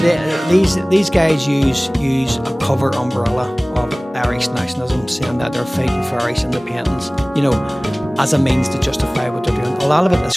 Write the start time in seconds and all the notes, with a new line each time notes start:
Already playing: D#3 F3 C#4 D#4 F4 B4 D#5 A#5
0.00 A#2 D#4
0.16 snare, high conga
0.30 F3 A#3 C#4 F4, open hi-hat
0.48 F2, closed hi-hat
0.63 F#2 G#3 F4 F#4 A4, kick, closed hi-hat, muted conga
0.67 C#4
0.71 A#4
0.96 closed hi-hat
1.14 F2, kick, closed hi-hat
1.29 cross-stick, closed hi-hat, high conga
1.61 F2 G#3 B3 F4 F#4 A#4, kick, closed hi-hat
1.79 closed hi-hat
1.95 D#2 A#3, kick, closed hi-hat, muted conga
2.26 A#2 G3 C#4 D#4 A4, closed hi-hat, muted conga, low conga
2.35 A#4
2.45 cross-stick, closed hi-hat
2.60 G2 C#4, cross-stick, closed hi-hat, high conga
2.79 high conga
2.93 closed hi-hat
3.11 G2, closed hi-hat
3.25 G#2 G#3 B3 F#4 A#4, kick, closed hi-hat
3.43 closed hi-hat
3.58 D#4, kick, closed hi-hat
3.76 A#2 G#3 B3 F#4 A#4, kick, closed hi-hat
3.91 C#4, cross-stick, closed hi-hat, high conga
4.23 A#2 G#3 B3 F#4 A#4 B4, kick, closed hi-hat
4.41 closed hi-hat
4.57 F2, closed hi-hat, muted conga
4.75 closed hi-hat
4.88 F#2 F3 B3 D#4 G#4, kick, closed hi-hat, muted conga
5.08 closed hi-hat
5.22 F2 C#4, cross-stick, closed hi-hat, high conga
5.41 cross-stick, high conga
5.54 closed hi-hat
5.73 F2, closed hi-hat
5.86 F#2 F#3 A#3 F#4 G#4 F5, kick, closed hi-hat
6.05 closed hi-hat
6.20 D#4, closed hi-hat
6.38 F2, kick, closed hi-hat
6.52 F4, cross-stick, closed hi-hat, high conga
6.84 F2 A3 C#4 F4 F#4 G#4, kick, closed hi-hat
6.92 A#3
7.02 closed hi-hat
7.18 kick, closed hi-hat, muted conga
7.36 closed hi-hat
7.51 C#2 F#3 A#3 F4 G#4, closed hi-hat, muted conga, low conga
7.69 closed hi-hat
7.83 G#2 D#4, cross-stick, closed hi-hat, high conga
8.03 high conga
8.16 open hi-hat
8.34 F2, closed hi-hat
8.49 F#2 F#3 A#3 C#4 F4 G#4, kick, closed hi-hat, muted conga
8.82 D#4, kick, closed hi-hat
9.00 G#2 F#3 A#3 F4 G#4, kick, closed hi-hat
9.15 F4, cross-stick, closed hi-hat, high conga
9.47 G#2 F#3 A#3 F#4 G#4 F5, kick, closed hi-hat
9.65 closed hi-hat
9.80 closed hi-hat, muted conga
10.13 A#2 F#3 A#3 G#4 F5, kick, closed hi-hat, muted conga, low conga